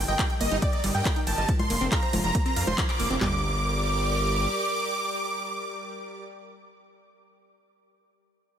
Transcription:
Already playing: G3 G4 A#4 D#5
0.08 G1 D#5 G5, closed hi-hat
0.19 G3, kick, clap, closed hi-hat, ride
0.30 closed hi-hat
0.41 G1 A#3 D#5, open hi-hat, ride
0.51 G1 D#4, closed hi-hat
0.62 D5 G5, kick, closed hi-hat, ride
0.73 D#5, closed hi-hat
0.84 G1 G3, open hi-hat, ride
0.95 G2 G5, closed hi-hat
1.05 A#3, kick, clap, closed hi-hat, ride
1.16 D#4, closed hi-hat
1.27 G1 G5 A5, open hi-hat, ride
1.38 G1 D#5, closed hi-hat
1.48 F3 F4 C5, kick, closed hi-hat, ride
1.59 C6, closed hi-hat, high conga
1.70 F1 A#3, open hi-hat, ride
1.81 F1 C4, closed hi-hat
1.92 F5 A#5, kick, clap, closed hi-hat, ride
2.02 C5, closed hi-hat
2.13 F1 F3, open hi-hat, ride, high conga
2.24 F1 A#5, closed hi-hat
2.35 A#3, kick, closed hi-hat, ride
2.46 C4 A#5, closed hi-hat
2.56 F2 F5, open hi-hat, ride
2.67 F1 C5 C6, closed hi-hat, high conga
2.78 F3, kick, clap, closed hi-hat, ride
2.89 D6, clap, closed hi-hat
3.00 F1 A#3, open hi-hat, ride
3.10 F1 C4, closed hi-hat
3.21 G1 G3 G4 A#4 D5 D6, snare, clap, floor tom

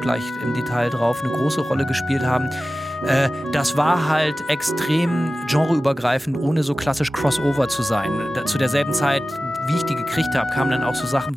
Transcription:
0.00 B2 B4
0.42 D#3 C#4 F#4 B4
0.83 C#5
1.28 D#3 C#4 F#4 B4
1.74 F#2 F#5
2.19 D#3 C#4 F#4 B4
2.61 D#5
3.01 D#3 C#4 F#4 B4
3.43 B2 C#5
3.84 E3 C#4 F#4 G#4
4.27 B4
4.67 E3 C#4 F#4 G#4
5.07 B2 G#4
5.50 E3 C#4 F#4 G#4
6.32 E3 C#4 F#4 G#4
6.75 C#2
7.16 E3 D#4 F#4 B4
7.60 C#5
8.04 E3 D#4 F#4 B4
8.45 G#2 D#5
8.88 E3 D#4 F#4 B4
9.31 E5
9.72 E3 D#4 F#4 B4
10.14 B1 F#5
10.55 D#3 C#4 F#4 B4
11.00 D#5

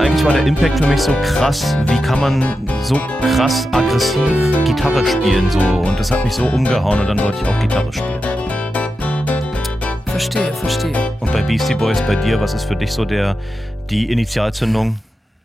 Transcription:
0.02 C#2 C#3 E3 A#3 C#4 D#4 G4
0.29 C#3 E3 A#3 C#4 G4
0.56 G1 C#3 E3 A#3 C#4 G4
0.60 C#4
0.71 C4 E4
0.81 C#3 E3 A#3 C#4 G4
0.96 A#3 C#4 D4 G4 B4
1.08 G1 D3 F3 B3 D4 G4
1.34 D3 F3 B3 D4 G4
1.60 D2 D3 F3 B3 D4 G4
1.87 D3 F3 B3 D4 G4
2.02 B3 D4 G4
2.14 E1 E3 C4 D4 G#4
2.41 E3 C4 D4 G#4
2.67 C2 E3 C4 D4 G#4
2.94 E3 C4 D4 G#4
3.08 C4 D4 G#4
3.19 A1 E3 G3 C4 E4 A4
3.47 E3 G3 C4 E4 A4
3.72 E1 E3 G3 C4 E4 G4 A4
3.88 G4 B4
4.00 E3 G3 C4 E4 A4 C5
4.11 F#4 A4
4.15 C4 E4 G4 A4 B4
4.26 D2 D3 A3 C4 F#4 A4
4.52 D3 A3 C4 E4 F#4 A4
4.68 D4 F#4
4.78 A1 D3 A3 C4 F#4 A4
4.83 F#4
5.06 D3 A3 C4 F#4 A4
5.10 E4
5.21 C4 F#4 A4 B4
5.28 G1 F4
5.32 D3 F3 B3 D4 G4
5.48 F4
5.52 D#4
5.57 D3 F3 B3 D4 G4
5.83 E1 E3 C4 D4 G#4
6.11 E3 C4 D4 G#4
6.25 C4 D4 G#4
6.37 D2 D3 A3 C4 F#4 A4
6.64 D2 D3 A3 C4 F#4 A4
6.91 C2 D3 A3 C4 F#4 A4
7.16 B1 D3 A3 C4 F#4 A4
7.32 C4 F#4 A4
7.41 A1 E3 G3 C4 E4 A4
7.70 E3 G3 C4 E4 A4
7.95 B1 B2 F#3 A3 D4 F#4
8.22 B2 F#3 A3 D4 F#4
8.37 A3 D4 F#4
8.46 A1 E3 G3 C4 E4 A4
8.74 E3 G3 C4 E4 A4
8.99 D2 D3 A3 C4 F#4 A4
9.27 D3 A3 C4 F#4 A4
9.42 C4 F#4 A4
9.53 A1 E3 G3 C4 E4 A4
9.81 E3 G3 C4 E4 A4
10.07 B1 B2 F#3 A3 D4 F#4
10.35 B2 F#3 A3 D4 F#4
10.51 A3 D4 F#4
10.62 A1 E3 G3 C4 E4 A4
10.94 E3 G3 C4 E4 A4
11.25 D2 D3 A3 C4 F#4 A4
11.59 D3 A3 C4 F#4 A4
11.79 C4 F#4 A4
11.94 G1 G2 D3 F3 B3 D4 G4

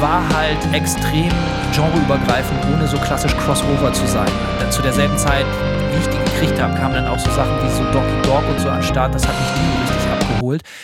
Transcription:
Already playing: G#1 G#2 D#3 G#3 C4 G#4 C5
0.00 A#6
0.30 G#1 G#2 D#3 G#3 D#4 G#5, snare, ride
0.41 G#5
0.48 G#5
0.56 G#5
0.63 F2 G#2 D#3 C4 G#5 G#6, ride
0.72 G#5
0.79 G#5
0.87 G#5
0.95 G#1 G#2 D#3 G#4 G#5, ride
1.02 G#5
1.10 G#5
1.19 G#5
1.26 C2 G2 C3 A#3 G#5
1.30 C1 C2 G4 G5 F6, kick, crash
1.39 G5
1.47 G5
1.55 G5
1.63 C1 G5, ride
1.70 G5
1.79 G5
1.86 G5
1.94 C1 G3 G5 G6, ride
2.01 G5
2.10 G5
2.17 G5
2.25 C1 C2 G2 G5, snare, ride
2.29 C3 A#3 F5
2.40 F5
2.48 F5
2.56 F5
2.61 A#1 C2 G2 G3 F5 D#6, ride
2.71 F5
2.78 F5
2.87 F5
2.94 C1 C2 G2 D#4 F5, ride
3.02 F5
3.11 F5
3.18 F5
3.26 C1 C2 G2 C3 F4 F5 D#6, kick, ride
3.30 D#5
3.39 D#5
3.46 D#5
3.54 D#5
3.62 C1 D#5, ride
3.69 D#5
3.77 D#5
3.86 D#5
3.93 C1 G3 D#5 A#6, ride
4.01 D#5
4.09 D#5
4.17 D#5
4.27 C1 C2 G2 C3 A#3 D5, snare, ride
4.36 D5
4.45 D5
4.51 D5
4.60 A#1 C2 G2 G3 D5 G6, ride
4.69 D5
4.76 D5
4.85 D5
4.92 G#1 C2 G2 D#4 D5, ride
5.00 D5
5.09 D5
5.15 D5
5.27 G1 G2 D3 G3 C4 G4 C5 F6, kick
5.37 C5
5.45 C5
5.53 C5
5.59 G1 C5
5.67 C5
5.75 C5
5.82 C5
5.90 G1 C4 C5
5.95 C5 G6
6.04 C5
6.13 C5
6.19 C5
6.26 G1 G2 D3 G3 D4 C5, snare
6.59 F2 G2 D3 C4 F5 D6
6.69 F5
6.77 F5
6.85 F5
6.92 A#1 G2 D3 G4 F5
7.00 F5
7.08 F5
7.15 F5
7.24 G#1 G#2 D#3 G#3 G#4 D#6, kick
7.28 D#5
7.36 D#5
7.44 D#5
7.51 D#5
7.57 G#1 D#5
7.66 D#5
7.73 D#5
7.82 D#5
7.89 G#1 C4 D#5 A#6
7.97 D#5
8.04 D#5
8.11 D#5
8.19 D#5
8.24 G#1 G#2 D#3 G#3 D#4 D#5, snare
8.36 D#5
8.43 D#5
8.50 D#5
8.57 F2 G#2 D#3 C4 D#5 G#6
8.66 D#5
8.74 D#5
8.81 D#5
8.89 B1 G#2 D#3 G#4
9.22 C1 C2 G2 C3 F5 F6, kick, crash
9.30 F5
9.38 F5
9.45 F5
9.54 C1 C2 G2 C3 F5, ride
9.61 F5
9.68 F5
9.77 F5
9.84 C2 F5, ride
9.89 C1 G2 C3 G3 D#5 G6
10.21 G1 C2 G2 C3 G5, snare, ride
10.31 G5

